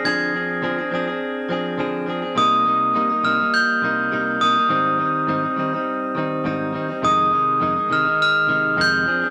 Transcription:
X:1
M:4/4
L:1/16
Q:"Swing 16ths" 1/4=103
K:Fdor
V:1 name="Glockenspiel"
a'4 z12 | e'6 f'2 g'6 e'2- | e'12- e'2 z2 | e'6 f'2 f'4 g'4 |]
V:2 name="Clean electric guitar"
[D,F,CDA]2 [F,CDA]2 [D,F,CDA] [CDA] [F,CDA] [CDA]3 [F,CDA]2 [D,F,CDA]2 [F,CDA] [CDA] | [C,G,B,E]2 [C,G,B,E]2 [C,G,B,E] [G,B,E] [C,G,B,E] [G,B,E]3 [C,G,B,E]2 [C,G,B,E]2 [C,G,B,E] [G,B,E] | [A,,E,G,CE]2 [E,G,CE]2 [A,,E,G,CE] [G,CE] [E,G,CE] [G,CE]3 [E,G,CE]2 [A,,E,G,CE]2 [E,G,CE] [G,CE] | [F,,C,E,A,E]2 [C,E,A,E]2 [F,,C,E,A,E] [E,A,E] [C,E,A,E] [E,A,E]3 [C,E,A,E]2 [F,,C,E,A,E]2 [F,CDA] [CDA] |]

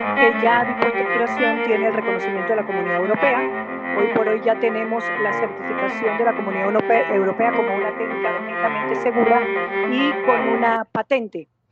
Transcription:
X:1
M:3/4
L:1/16
Q:1/4=102
K:Dm
V:1 name="Cello" clef=bass
^G,, ^C A, ^E, A,, B, =G, F, A,, D B, G, | D,, B, G, F, D,, G, F, A, E, C, A,, F,, | [K:F] F,, B, G, F, F,, G, F, A, F, D, B,, G,, | F,, C A, E, F,, A, E, B, G, E, C, A,, |
F,, B, G, F, F,, G, F, A, F, D, C, B,, | A,, B, G, F, G, A, F, G, E, C, A,, G,, |]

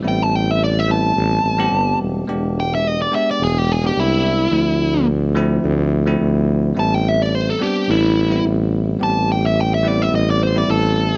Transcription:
X:1
M:4/4
L:1/16
Q:"Swing 16ths" 1/4=107
K:Am
V:1 name="Overdriven electric guitar"
g a g e d e a8 z2 | z2 g e ^d =d e d ^G =G ^G =G E4- | E4 z12 | a g e d c A G2 E4 z4 |
a2 g e g e d e ^d =d c d A4 |]
V:2 name="Tine electric piano"
[G,B,CE]6 [G,B,CE]4- [G,B,CE] [G,B,CG]4- [G,B,CG] | [^G,B,D=G]6 [^G,B,D=G]4- [^G,B,D=G] [^G,B,D=G]4- [^G,B,D=G] | [F,A,CE]6 [F,A,CE]4- [F,A,CE] [F,A,CE]4- [F,A,CE] | [G,B,CE]6 [G,B,CD]4- [G,B,CD] [G,B,CE]4- [G,B,CE] |
[G,B,CG]6 [G,B,CE]4- [G,B,CE] [G,B,CE]4- [G,B,CE] |]
V:3 name="Tuba" clef=bass
A,,,8 A,,,2 A,,,2 G,,,2 E,,,2 | E,,,6 z2 E,,,4 C,,4 | D,,8 D,,4 D,,4 | A,,,6 z2 A,,,4 A,,,4 |
A,,,8 A,,,4 A,,,4 |]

